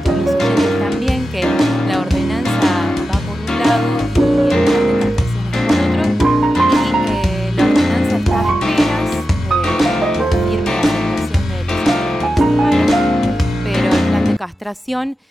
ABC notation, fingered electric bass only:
X:1
M:4/4
L:1/8
Q:"Swing" 1/4=117
K:Fdor
V:1 name="Fingered electric bass" clef=bass
E,, B,, G,, _D,, E,,2 B,, _D, | E,, B,, G,, _D,, E,,2 B,, A,,, | B,,, F,, D,, A,,, B,,,2 F,, A,, | B,,, F,, D,, A,,, B,,,2 F,, A,, |
F,,, C,, =A,,, E,, F,,,2 C,, E,, | F,,, C,, =A,,, E,, F,,,2 C,, E,, | B,,, F,, D,, A,,, B,,,2 F,, A,, |]